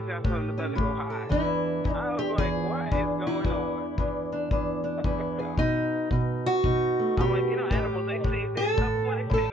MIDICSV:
0, 0, Header, 1, 3, 480
1, 0, Start_track
1, 0, Tempo, 533333
1, 1178, Time_signature, 4, 2, 24, 8
1, 8554, End_track
2, 0, Start_track
2, 0, Title_t, "Steel-string acoustic guitar"
2, 0, Program_c, 0, 25
2, 0, Note_on_c, 0, 45, 65
2, 0, Note_on_c, 0, 67, 48
2, 0, Note_on_c, 0, 69, 102
2, 206, Note_off_c, 0, 45, 0
2, 212, Note_off_c, 0, 67, 0
2, 216, Note_on_c, 0, 45, 75
2, 223, Note_on_c, 0, 67, 48
2, 519, Note_on_c, 0, 61, 47
2, 667, Note_off_c, 0, 45, 0
2, 676, Note_off_c, 0, 67, 0
2, 678, Note_on_c, 0, 45, 75
2, 686, Note_on_c, 0, 67, 48
2, 980, Note_off_c, 0, 69, 0
2, 990, Note_on_c, 0, 69, 50
2, 1147, Note_off_c, 0, 45, 0
2, 1151, Note_off_c, 0, 67, 0
2, 1152, Note_off_c, 0, 69, 0
2, 1157, Note_off_c, 0, 61, 0
2, 1162, Note_on_c, 0, 40, 69
2, 1168, Note_on_c, 0, 52, 46
2, 1175, Note_on_c, 0, 62, 47
2, 1188, Note_on_c, 0, 64, 91
2, 1654, Note_off_c, 0, 40, 0
2, 1658, Note_on_c, 0, 40, 71
2, 1755, Note_off_c, 0, 62, 0
2, 1755, Note_off_c, 0, 64, 0
2, 1755, Note_on_c, 0, 62, 91
2, 1964, Note_off_c, 0, 62, 0
2, 1968, Note_on_c, 0, 67, 101
2, 2073, Note_off_c, 0, 67, 0
2, 2137, Note_off_c, 0, 40, 0
2, 2140, Note_on_c, 0, 40, 74
2, 2146, Note_on_c, 0, 68, 98
2, 2611, Note_off_c, 0, 40, 0
2, 2621, Note_on_c, 0, 40, 73
2, 2624, Note_on_c, 0, 62, 47
2, 2924, Note_off_c, 0, 68, 0
2, 2941, Note_on_c, 0, 64, 82
2, 3079, Note_off_c, 0, 62, 0
2, 3089, Note_off_c, 0, 40, 0
2, 3100, Note_on_c, 0, 40, 71
2, 3108, Note_on_c, 0, 62, 45
2, 3573, Note_off_c, 0, 40, 0
2, 3581, Note_off_c, 0, 62, 0
2, 3584, Note_on_c, 0, 40, 65
2, 3592, Note_on_c, 0, 62, 42
2, 3881, Note_off_c, 0, 62, 0
2, 3892, Note_on_c, 0, 62, 48
2, 4054, Note_off_c, 0, 40, 0
2, 4055, Note_off_c, 0, 62, 0
2, 4064, Note_on_c, 0, 40, 71
2, 4068, Note_on_c, 0, 62, 54
2, 4344, Note_off_c, 0, 62, 0
2, 4355, Note_on_c, 0, 62, 45
2, 4527, Note_off_c, 0, 40, 0
2, 4535, Note_off_c, 0, 64, 0
2, 4538, Note_on_c, 0, 40, 72
2, 4546, Note_on_c, 0, 64, 49
2, 4853, Note_on_c, 0, 68, 46
2, 4995, Note_off_c, 0, 62, 0
2, 5001, Note_off_c, 0, 64, 0
2, 5004, Note_off_c, 0, 68, 0
2, 5013, Note_off_c, 0, 52, 0
2, 5019, Note_off_c, 0, 40, 0
2, 5023, Note_on_c, 0, 47, 62
2, 5028, Note_on_c, 0, 63, 98
2, 5492, Note_off_c, 0, 47, 0
2, 5500, Note_off_c, 0, 63, 0
2, 5503, Note_on_c, 0, 47, 63
2, 5511, Note_on_c, 0, 63, 47
2, 5818, Note_on_c, 0, 66, 108
2, 5969, Note_off_c, 0, 47, 0
2, 5971, Note_off_c, 0, 63, 0
2, 5979, Note_on_c, 0, 47, 75
2, 5982, Note_on_c, 0, 63, 51
2, 6294, Note_on_c, 0, 57, 46
2, 6453, Note_off_c, 0, 47, 0
2, 6461, Note_off_c, 0, 63, 0
2, 6464, Note_on_c, 0, 47, 72
2, 6485, Note_on_c, 0, 67, 102
2, 6770, Note_off_c, 0, 66, 0
2, 6939, Note_off_c, 0, 67, 0
2, 6942, Note_off_c, 0, 47, 0
2, 6944, Note_on_c, 0, 45, 72
2, 6950, Note_on_c, 0, 67, 99
2, 7402, Note_off_c, 0, 45, 0
2, 7413, Note_on_c, 0, 45, 70
2, 7714, Note_on_c, 0, 69, 116
2, 7883, Note_off_c, 0, 45, 0
2, 7894, Note_on_c, 0, 45, 77
2, 7905, Note_off_c, 0, 67, 0
2, 8236, Note_off_c, 0, 69, 0
2, 8236, Note_on_c, 0, 67, 116
2, 8356, Note_off_c, 0, 45, 0
2, 8367, Note_on_c, 0, 45, 75
2, 8376, Note_off_c, 0, 67, 0
2, 8402, Note_on_c, 0, 69, 88
2, 8554, Note_off_c, 0, 45, 0
2, 8554, Note_off_c, 0, 57, 0
2, 8554, Note_off_c, 0, 69, 0
2, 8554, End_track
3, 0, Start_track
3, 0, Title_t, "Drums"
3, 222, Note_on_c, 9, 36, 68
3, 312, Note_off_c, 9, 36, 0
3, 705, Note_on_c, 9, 36, 65
3, 795, Note_off_c, 9, 36, 0
3, 1186, Note_on_c, 9, 36, 67
3, 1276, Note_off_c, 9, 36, 0
3, 1667, Note_on_c, 9, 36, 54
3, 1757, Note_off_c, 9, 36, 0
3, 2145, Note_on_c, 9, 36, 75
3, 2235, Note_off_c, 9, 36, 0
3, 2625, Note_on_c, 9, 36, 68
3, 2715, Note_off_c, 9, 36, 0
3, 3102, Note_on_c, 9, 36, 62
3, 3192, Note_off_c, 9, 36, 0
3, 3582, Note_on_c, 9, 36, 58
3, 3672, Note_off_c, 9, 36, 0
3, 4059, Note_on_c, 9, 36, 74
3, 4149, Note_off_c, 9, 36, 0
3, 4539, Note_on_c, 9, 36, 60
3, 4629, Note_off_c, 9, 36, 0
3, 5018, Note_on_c, 9, 36, 62
3, 5108, Note_off_c, 9, 36, 0
3, 5497, Note_on_c, 9, 36, 58
3, 5587, Note_off_c, 9, 36, 0
3, 5976, Note_on_c, 9, 36, 65
3, 6066, Note_off_c, 9, 36, 0
3, 6457, Note_on_c, 9, 36, 60
3, 6547, Note_off_c, 9, 36, 0
3, 6938, Note_on_c, 9, 36, 67
3, 7028, Note_off_c, 9, 36, 0
3, 7420, Note_on_c, 9, 36, 58
3, 7510, Note_off_c, 9, 36, 0
3, 7900, Note_on_c, 9, 36, 77
3, 7990, Note_off_c, 9, 36, 0
3, 8383, Note_on_c, 9, 36, 68
3, 8473, Note_off_c, 9, 36, 0
3, 8554, End_track
0, 0, End_of_file